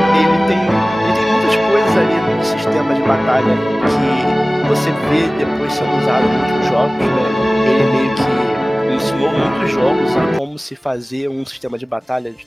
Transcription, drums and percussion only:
0, 0, Header, 1, 2, 480
1, 0, Start_track
1, 0, Tempo, 789474
1, 420, Time_signature, 4, 2, 24, 8
1, 6315, End_track
2, 0, Start_track
2, 0, Title_t, "Taiko and cinematic ensemble drums"
2, 421, Note_on_c, 9, 41, 101
2, 482, Note_off_c, 9, 41, 0
2, 660, Note_on_c, 9, 43, 47
2, 721, Note_off_c, 9, 43, 0
2, 1141, Note_on_c, 9, 41, 79
2, 1202, Note_off_c, 9, 41, 0
2, 1862, Note_on_c, 9, 41, 82
2, 1922, Note_off_c, 9, 41, 0
2, 2343, Note_on_c, 9, 41, 100
2, 2404, Note_off_c, 9, 41, 0
2, 2583, Note_on_c, 9, 43, 46
2, 2644, Note_off_c, 9, 43, 0
2, 3062, Note_on_c, 9, 41, 82
2, 3123, Note_off_c, 9, 41, 0
2, 3784, Note_on_c, 9, 41, 81
2, 3845, Note_off_c, 9, 41, 0
2, 4265, Note_on_c, 9, 41, 96
2, 4326, Note_off_c, 9, 41, 0
2, 4505, Note_on_c, 9, 43, 44
2, 4566, Note_off_c, 9, 43, 0
2, 4984, Note_on_c, 9, 41, 72
2, 5045, Note_off_c, 9, 41, 0
2, 5704, Note_on_c, 9, 41, 79
2, 5764, Note_off_c, 9, 41, 0
2, 6181, Note_on_c, 9, 41, 96
2, 6242, Note_off_c, 9, 41, 0
2, 6315, End_track
0, 0, End_of_file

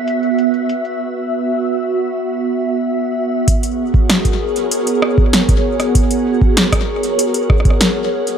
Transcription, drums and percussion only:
0, 0, Header, 1, 2, 480
1, 0, Start_track
1, 0, Key_signature, 5, "minor"
1, 0, Tempo, 618557
1, 778, Time_signature, 4, 2, 24, 8
1, 6497, End_track
2, 0, Start_track
2, 0, Title_t, "Drums"
2, 59, Note_on_c, 9, 42, 87
2, 136, Note_off_c, 9, 42, 0
2, 179, Note_on_c, 9, 42, 37
2, 256, Note_off_c, 9, 42, 0
2, 299, Note_on_c, 9, 42, 63
2, 376, Note_off_c, 9, 42, 0
2, 419, Note_on_c, 9, 42, 36
2, 496, Note_off_c, 9, 42, 0
2, 539, Note_on_c, 9, 42, 87
2, 616, Note_off_c, 9, 42, 0
2, 659, Note_on_c, 9, 42, 36
2, 736, Note_off_c, 9, 42, 0
2, 2698, Note_on_c, 9, 36, 106
2, 2699, Note_on_c, 9, 42, 82
2, 2776, Note_off_c, 9, 36, 0
2, 2776, Note_off_c, 9, 42, 0
2, 2818, Note_on_c, 9, 42, 55
2, 2896, Note_off_c, 9, 42, 0
2, 3058, Note_on_c, 9, 36, 101
2, 3136, Note_off_c, 9, 36, 0
2, 3178, Note_on_c, 9, 37, 53
2, 3178, Note_on_c, 9, 38, 110
2, 3178, Note_on_c, 9, 42, 77
2, 3256, Note_off_c, 9, 37, 0
2, 3256, Note_off_c, 9, 38, 0
2, 3256, Note_off_c, 9, 42, 0
2, 3298, Note_on_c, 9, 36, 81
2, 3298, Note_on_c, 9, 42, 55
2, 3376, Note_off_c, 9, 36, 0
2, 3376, Note_off_c, 9, 42, 0
2, 3538, Note_on_c, 9, 42, 39
2, 3616, Note_off_c, 9, 42, 0
2, 3658, Note_on_c, 9, 42, 78
2, 3736, Note_off_c, 9, 42, 0
2, 3779, Note_on_c, 9, 42, 57
2, 3856, Note_off_c, 9, 42, 0
2, 3898, Note_on_c, 9, 37, 80
2, 3976, Note_off_c, 9, 37, 0
2, 4018, Note_on_c, 9, 36, 117
2, 4096, Note_off_c, 9, 36, 0
2, 4138, Note_on_c, 9, 38, 116
2, 4138, Note_on_c, 9, 42, 84
2, 4216, Note_off_c, 9, 38, 0
2, 4216, Note_off_c, 9, 42, 0
2, 4258, Note_on_c, 9, 36, 121
2, 4258, Note_on_c, 9, 42, 55
2, 4336, Note_off_c, 9, 36, 0
2, 4336, Note_off_c, 9, 42, 0
2, 4498, Note_on_c, 9, 37, 53
2, 4498, Note_on_c, 9, 42, 38
2, 4576, Note_off_c, 9, 37, 0
2, 4576, Note_off_c, 9, 42, 0
2, 4618, Note_on_c, 9, 36, 109
2, 4618, Note_on_c, 9, 42, 83
2, 4696, Note_off_c, 9, 36, 0
2, 4696, Note_off_c, 9, 42, 0
2, 4738, Note_on_c, 9, 42, 55
2, 4816, Note_off_c, 9, 42, 0
2, 4978, Note_on_c, 9, 36, 109
2, 5056, Note_off_c, 9, 36, 0
2, 5098, Note_on_c, 9, 38, 117
2, 5098, Note_on_c, 9, 42, 81
2, 5176, Note_off_c, 9, 38, 0
2, 5176, Note_off_c, 9, 42, 0
2, 5218, Note_on_c, 9, 36, 81
2, 5219, Note_on_c, 9, 37, 76
2, 5219, Note_on_c, 9, 42, 53
2, 5296, Note_off_c, 9, 36, 0
2, 5296, Note_off_c, 9, 37, 0
2, 5296, Note_off_c, 9, 42, 0
2, 5458, Note_on_c, 9, 42, 38
2, 5536, Note_off_c, 9, 42, 0
2, 5578, Note_on_c, 9, 42, 82
2, 5656, Note_off_c, 9, 42, 0
2, 5698, Note_on_c, 9, 42, 57
2, 5776, Note_off_c, 9, 42, 0
2, 5818, Note_on_c, 9, 36, 121
2, 5818, Note_on_c, 9, 37, 51
2, 5896, Note_off_c, 9, 36, 0
2, 5896, Note_off_c, 9, 37, 0
2, 5898, Note_on_c, 9, 37, 42
2, 5938, Note_on_c, 9, 36, 122
2, 5938, Note_on_c, 9, 42, 38
2, 5976, Note_off_c, 9, 37, 0
2, 5978, Note_on_c, 9, 37, 33
2, 6016, Note_off_c, 9, 36, 0
2, 6016, Note_off_c, 9, 42, 0
2, 6056, Note_off_c, 9, 37, 0
2, 6058, Note_on_c, 9, 38, 123
2, 6058, Note_on_c, 9, 42, 86
2, 6136, Note_off_c, 9, 38, 0
2, 6136, Note_off_c, 9, 42, 0
2, 6418, Note_on_c, 9, 42, 39
2, 6496, Note_off_c, 9, 42, 0
2, 6497, End_track
0, 0, End_of_file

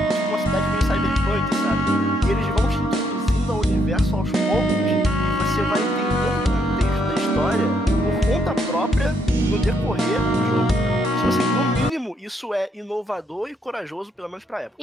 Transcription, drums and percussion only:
0, 0, Header, 1, 2, 480
1, 0, Start_track
1, 0, Key_signature, 5, "minor"
1, 0, Tempo, 705882
1, 552, Time_signature, 4, 2, 24, 8
1, 8089, End_track
2, 0, Start_track
2, 0, Title_t, "Drums"
2, 71, Note_on_c, 9, 38, 97
2, 72, Note_on_c, 9, 42, 76
2, 139, Note_off_c, 9, 38, 0
2, 140, Note_off_c, 9, 42, 0
2, 310, Note_on_c, 9, 46, 66
2, 378, Note_off_c, 9, 46, 0
2, 550, Note_on_c, 9, 42, 94
2, 552, Note_on_c, 9, 36, 116
2, 618, Note_off_c, 9, 42, 0
2, 620, Note_off_c, 9, 36, 0
2, 791, Note_on_c, 9, 36, 88
2, 791, Note_on_c, 9, 42, 66
2, 859, Note_off_c, 9, 36, 0
2, 859, Note_off_c, 9, 42, 0
2, 1033, Note_on_c, 9, 38, 104
2, 1033, Note_on_c, 9, 42, 79
2, 1101, Note_off_c, 9, 38, 0
2, 1101, Note_off_c, 9, 42, 0
2, 1270, Note_on_c, 9, 42, 75
2, 1338, Note_off_c, 9, 42, 0
2, 1511, Note_on_c, 9, 42, 76
2, 1512, Note_on_c, 9, 36, 82
2, 1579, Note_off_c, 9, 42, 0
2, 1580, Note_off_c, 9, 36, 0
2, 1751, Note_on_c, 9, 42, 76
2, 1753, Note_on_c, 9, 36, 91
2, 1819, Note_off_c, 9, 42, 0
2, 1821, Note_off_c, 9, 36, 0
2, 1991, Note_on_c, 9, 38, 95
2, 1992, Note_on_c, 9, 42, 73
2, 2059, Note_off_c, 9, 38, 0
2, 2060, Note_off_c, 9, 42, 0
2, 2230, Note_on_c, 9, 46, 66
2, 2232, Note_on_c, 9, 36, 91
2, 2298, Note_off_c, 9, 46, 0
2, 2300, Note_off_c, 9, 36, 0
2, 2470, Note_on_c, 9, 42, 94
2, 2472, Note_on_c, 9, 36, 111
2, 2538, Note_off_c, 9, 42, 0
2, 2540, Note_off_c, 9, 36, 0
2, 2710, Note_on_c, 9, 42, 67
2, 2711, Note_on_c, 9, 36, 88
2, 2778, Note_off_c, 9, 42, 0
2, 2779, Note_off_c, 9, 36, 0
2, 2953, Note_on_c, 9, 38, 108
2, 2953, Note_on_c, 9, 42, 79
2, 3021, Note_off_c, 9, 38, 0
2, 3021, Note_off_c, 9, 42, 0
2, 3191, Note_on_c, 9, 42, 79
2, 3259, Note_off_c, 9, 42, 0
2, 3431, Note_on_c, 9, 42, 73
2, 3432, Note_on_c, 9, 36, 86
2, 3499, Note_off_c, 9, 42, 0
2, 3500, Note_off_c, 9, 36, 0
2, 3672, Note_on_c, 9, 42, 73
2, 3740, Note_off_c, 9, 42, 0
2, 3911, Note_on_c, 9, 38, 100
2, 3912, Note_on_c, 9, 42, 75
2, 3979, Note_off_c, 9, 38, 0
2, 3980, Note_off_c, 9, 42, 0
2, 4150, Note_on_c, 9, 46, 67
2, 4218, Note_off_c, 9, 46, 0
2, 4390, Note_on_c, 9, 42, 94
2, 4392, Note_on_c, 9, 36, 116
2, 4458, Note_off_c, 9, 42, 0
2, 4460, Note_off_c, 9, 36, 0
2, 4630, Note_on_c, 9, 42, 68
2, 4631, Note_on_c, 9, 36, 88
2, 4698, Note_off_c, 9, 42, 0
2, 4699, Note_off_c, 9, 36, 0
2, 4873, Note_on_c, 9, 38, 109
2, 4874, Note_on_c, 9, 42, 83
2, 4941, Note_off_c, 9, 38, 0
2, 4942, Note_off_c, 9, 42, 0
2, 5110, Note_on_c, 9, 42, 79
2, 5178, Note_off_c, 9, 42, 0
2, 5350, Note_on_c, 9, 42, 77
2, 5352, Note_on_c, 9, 36, 92
2, 5418, Note_off_c, 9, 42, 0
2, 5420, Note_off_c, 9, 36, 0
2, 5591, Note_on_c, 9, 42, 71
2, 5593, Note_on_c, 9, 36, 91
2, 5659, Note_off_c, 9, 42, 0
2, 5661, Note_off_c, 9, 36, 0
2, 5831, Note_on_c, 9, 38, 97
2, 5832, Note_on_c, 9, 42, 71
2, 5899, Note_off_c, 9, 38, 0
2, 5900, Note_off_c, 9, 42, 0
2, 6071, Note_on_c, 9, 46, 64
2, 6072, Note_on_c, 9, 36, 89
2, 6139, Note_off_c, 9, 46, 0
2, 6140, Note_off_c, 9, 36, 0
2, 6312, Note_on_c, 9, 36, 114
2, 6312, Note_on_c, 9, 49, 93
2, 6380, Note_off_c, 9, 36, 0
2, 6380, Note_off_c, 9, 49, 0
2, 6551, Note_on_c, 9, 36, 88
2, 6551, Note_on_c, 9, 42, 67
2, 6619, Note_off_c, 9, 36, 0
2, 6619, Note_off_c, 9, 42, 0
2, 6793, Note_on_c, 9, 38, 108
2, 6794, Note_on_c, 9, 42, 81
2, 6861, Note_off_c, 9, 38, 0
2, 6862, Note_off_c, 9, 42, 0
2, 7032, Note_on_c, 9, 42, 76
2, 7100, Note_off_c, 9, 42, 0
2, 7272, Note_on_c, 9, 42, 77
2, 7273, Note_on_c, 9, 36, 88
2, 7340, Note_off_c, 9, 42, 0
2, 7341, Note_off_c, 9, 36, 0
2, 7512, Note_on_c, 9, 42, 75
2, 7580, Note_off_c, 9, 42, 0
2, 7753, Note_on_c, 9, 38, 103
2, 7754, Note_on_c, 9, 42, 73
2, 7821, Note_off_c, 9, 38, 0
2, 7822, Note_off_c, 9, 42, 0
2, 7991, Note_on_c, 9, 46, 69
2, 8059, Note_off_c, 9, 46, 0
2, 8089, End_track
0, 0, End_of_file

